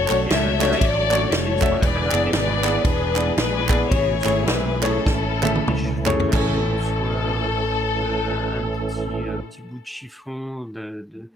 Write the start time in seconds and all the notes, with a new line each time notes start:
Already playing: F#3 A3 D4 F#4 A4 C#5
0.08 B1 A3 C#4 D4 F#4 C#5, clap, ride
0.30 C#2 A4 C#5 E5, snare, ride
0.60 A3 C#4 D4 F#4 C#5, snare, clap, ride
0.71 snare
0.81 A1 A4 D5, kick, ride
1.10 A3 C#4 D4 F#4 C#5, clap, ride
1.31 F1 A4 C#5, snare, ride
1.61 A3 C#4 D4 F#4 E5, kick, clap, ride
1.83 E1 E3 G#3 B3 D4 G#4 B4 D5, kick, ride
2.12 F#1 B3 D4 E4 G#4 D5, clap, ride
2.33 G#1 G#4 B4 D5, snare, ride
2.63 B3 D4 E4 G#4 D5, snare, clap, ride
2.84 E1 D4 G#4 B4, kick, ride
3.15 B3 D4 E4 G#4 D5, clap, ride
3.37 A#1 D4 G#4 B4, snare, ride
3.69 B3 D4 E4 G#4 D5, kick, clap, ride
3.91 A1 E3 A3 C#4 E4 F#4 G#4 C#5, kick, ride
3.98 E4
4.24 G#1 A3 C#4 E4 G#4 C#5, clap, ride
4.47 B1 B4, snare, ride
4.82 A3 C#4 E4 G#4 A4 C#5, clap, ride
5.06 A1, kick, snare
5.42 A3 C#4 E4 G#4 E5, clap, high tom
5.55 high tom
5.68 C#2, mid tom
6.05 A3 C#4 E4 G#4 C#5, clap, floor tom
6.20 floor tom
6.29 A1 A3 E4 A4
6.33 A1 E3 A3 C#4 A4 C#5 G#5, kick, clap, crash